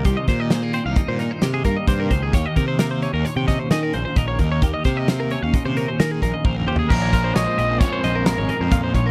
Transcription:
<<
  \new Staff \with { instrumentName = "Clean electric guitar" } { \time 5/4 \key ees \mixolydian \tempo 4 = 132 g'16 ees''16 c''16 ees''16 c''16 aes'16 c''16 f''16 ees''16 c''16 bes'16 c''16 bes'16 aes'16 bes'16 ees''16 c''16 bes'16 c''16 aes'16 | des''16 ees''16 bes'16 c''16 bes'16 c''16 des''16 bes'16 des''16 g''16 ees''16 c''16 ees''16 bes'16 c''16 c''16 ees''16 des''16 bes'16 des''16 | bes'16 ees''16 c''16 ees''16 c''16 bes'16 des''16 f''16 ees''16 c''16 bes'16 c''16 bes'16 aes'16 bes'16 ees''16 c''16 bes'16 c''16 aes'16 | bes'16 des''16 bes'16 c''16 des''16 c''16 ees''16 c''16 des''16 c''16 ees''16 bes'16 bes'16 des''16 bes'16 c''16 f''16 c''16 des''16 bes'16 | }
  \new Staff \with { instrumentName = "Trumpet" } { \time 5/4 \key ees \mixolydian r1 r4 | r1 r4 | r1 r8 g'8 | bes'4 ees''4 des''8 c''8 bes'4. r8 | }
  \new Staff \with { instrumentName = "Clean electric guitar" } { \time 5/4 \key ees \mixolydian << { g'4 aes16 bes16 c'16 ees'8. ees'8 g'8 bes8 g'4 | g'4 bes8 des'4 des'8 aes'8 bes8 bes'4 | g'4 bes8 des'4 des'8 aes'8 bes8 bes'4 | r4 aes8 c'4 r8 aes8 ees'4. | } \\ { <c ees>8 ees4. g,2 c8 ees8 | ees,8 ees4. bes,2 ees,8 ees8 | ees,8 ees4. bes,2 ees,8 ees8 | bes,8 f4. f,2 bes,8 f8 | } >> }
  \new Staff \with { instrumentName = "Overdriven electric guitar" } { \clef bass \time 5/4 \key ees \mixolydian r1 r4 | r1 r4 | r1 r4 | <bes, f bes des'>2 <bes, f bes des'>2. | }
  \new Staff \with { instrumentName = "Picked electric bass" } { \clef bass \time 5/4 \key ees \mixolydian c,16 r16 bes,4~ bes,16 c,16 r16 bes,8 r16 c8 g,16 r16 g,8 des,8 | ees,16 r16 c4~ c16 ees,16 r16 c8 r16 ees8 bes,,16 r16 bes,,8 ees,8 | ees,16 r16 c4~ c16 ees,16 r16 c8 r16 ees8 bes,,16 r16 bes,,8 ees,8 | bes,,4 bes,,16 r16 bes,,8 r8 bes,,8. aes,,16 r16 f,8. bes,,8 | }
  \new DrumStaff \with { instrumentName = "Drums" } \drummode { \time 5/4 <hh bd>8 <hh bd sn>8 <hh sn>8 hh8 <hh bd>8 <hh sn>8 <hh sn>8 <hh bd>8 <hh bd>8 <hh bd>8 | <hh bd>8 <hh bd>8 <hh sn>8 hh8 hh8 <hh bd sn>8 <hh sn>8 hh8 <hh bd>8 <hh bd>8 | <hh bd>8 <hh bd sn>8 <hh sn>8 hh8 <hh bd>8 hh8 <hh sn>8 <hh bd>8 \tuplet 3/2 { <bd tommh>8 toml8 tomfh8 } | <cymc bd>8 <hh bd>8 <hh sn>8 hh8 <hh bd>8 <hh sn>8 <hh sn>8 hh8 <hh bd>8 <hh bd>8 | }
>>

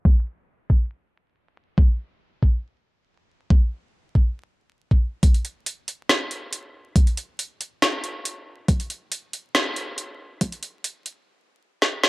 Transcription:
\new DrumStaff \with { instrumentName = "Drums" } \drummode { \time 4/4 \tempo 4 = 139 bd4 r8 bd8 r4 r4 | bd4 r8 bd8 r4 r4 | bd4 r8 bd8 r4 r16 bd8. | <hh bd>16 hh16 hh8 hh8 hh8 <hh sn>8 hh8 hh4 |
<hh bd>16 hh16 hh8 hh8 hh8 <hh sn>8 hh8 hh4 | <hh bd>16 hh16 hh8 hh8 hh8 <hh sn>8 hh8 hh4 | <hh bd>16 hh16 hh8 hh8 hh8 r4 r16 sn8 sn16 | }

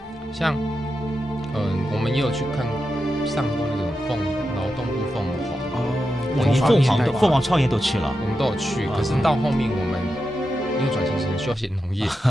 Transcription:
<<
  \new Staff \with { instrumentName = "Violin section" } { \time 4/4 \key d \phrygian \tempo 4 = 62 a'4. bes'8 c''8 d''4. | ees''8 c''4 d''8 c''4 a'8 f'8 | g'4. a'8 bes'8 c''4. | }
  \new Staff \with { instrumentName = "Violin section" } { \time 4/4 \key d \phrygian << { a'1 | a'1 | bes'2 d''2 | } \\ { f'1 | f'1~ | f'2 fis'2 | } >> }
  \new Staff \with { instrumentName = "Viola section" } { \time 4/4 \key d \phrygian r2 a'4 g'8 f'8 | ees'4 g'8 f'8 a'8 g'8 a'4 | bes'8 a'8 g'8 f'8 fis'4 a'4 | }
  \new Staff \with { instrumentName = "Cello section" } { \time 4/4 \key d \phrygian a4. bes8 c'8 d'4. | ees'8 c'4 d'8 c'4 a8 f8 | g4. a8 bes8 c'4. | }
  \new Staff \with { instrumentName = "Double bass section" } { \clef bass \time 4/4 \key d \phrygian d,1 | c,1 | d,1 | }
>>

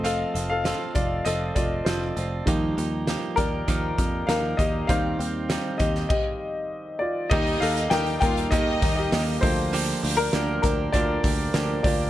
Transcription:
<<
  \new Staff \with { instrumentName = "Violin section" } { \time 4/4 \key ees \lydian \tempo 4 = 99 r1 | r1 | r1 | <ees' ees''>4 <g' g''>8 <f' f''>8 <ees' ees''>4. r8 |
r1 | }
  \new Staff \with { instrumentName = "Grand piano" } { \time 4/4 \key ees \lydian <a' f''>8. <a' f''>8. <f' d''>8 <a' ees''>8 <f' d''>8 <f' c''>8. r16 | r4. <bes' d''>4. <bes' f''>8 <g' ees''>8 | <c'' f''>4. <g' ees''>8 <g' ees''>4. <f' d''>8 | <g' ees''>8 <a' f''>8 <bes' g''>8 <bes' g''>8 <g' ees''>8. <g' ees''>8. <f' c''>8~ |
<f' c''>8. <d' bes'>8. <d' bes'>8 <f' d''>4. <f' d''>8 | }
  \new Staff \with { instrumentName = "Grand piano" } { \clef bass \time 4/4 \key ees \lydian <f a c'>4 r2. | <f g ees'>1 | <ees g c'>1 | r4. <ees g bes>8 r4. <f bes a'>8 |
r1 | }
  \new Staff \with { instrumentName = "Clean electric guitar" } { \time 4/4 \key ees \lydian <f c' f' a'>8 <c' f' a'>8 <f c' f' a'>8 <c' f' a'>8 <f c' f' a'>8 <c' f' a'>8 <f c' f' a'>8 <c' f' a'>8 | <ees f bes ees' g'>8 <bes ees' g'>8 <f bes ees' g'>8 <bes ees' g'>8 <ees f bes ees' g'>8 <bes ees' g'>8 <f bes ees' g'>8 <bes ees' g'>8 | <ees g c' ees' g'>8 <c' ees' g'>8 <g c' ees' g'>8 <c' ees' g'>8 r2 | <ees g bes ees' g'>8 <bes ees' g'>8 <g bes ees' g'>8 <bes ees' g'>8 <ees g bes ees' g'>8 <bes ees' g'>8 <g bes ees' g'>8 <bes d' g'>8 |
<d f bes d' g'>8 <bes d' g'>8 <f bes d' g'>8 <bes d' g'>8 <d f bes d' g'>8 <bes d' g'>8 <f bes d' g'>8 <bes d' g'>8 | }
  \new Staff \with { instrumentName = "Picked electric bass" } { \clef bass \time 4/4 \key ees \lydian f,,8 f,,8. r16 f,,8 f,,8 f,,8 f,,8 f,,8 | ees,8 ees,8. r16 ees,8 ees,8 f,8 ees,8 ees,8 | ees,8 ees,8. r16 ees,8 r2 | ees,8 ees,8 ees,8 ees,8 ees,8 ees,8 ees,8 d,8~ |
d,8 d,8 d,8 d,8 d,8 d,8 d,8 d,8 | }
  \new DrumStaff \with { instrumentName = "Drums" } \drummode { \time 4/4 hh8 hh8 <hh sn>8 <hh bd>8 hh8 <hh bd>8 <hh sn>8 hh8 | <hh bd>8 hh8 <hh sn>8 <hh bd>8 <hh bd>8 <hh bd>8 <hh sn>8 <hh bd>8 | <hh bd>8 hh8 <hh sn>8 <hh bd>16 sn16 <cymc bd>4 r4 | <cymc bd>16 hho16 <hho hhp>16 hhp16 <hho hhp sn>16 hho16 <hho hhp bd>16 hhp16 <hho hhp bd>8 <hho hhp bd>8 <hho hhp sn>8 <hho hhp bd>8 |
<hho hhp>8 <hho hhp>8 <hho hhp sn>8 <hho hhp bd>8 <hho hhp bd>8 <hho hhp bd>8 <hho hhp sn>8 <hho hhp bd>8 | }
>>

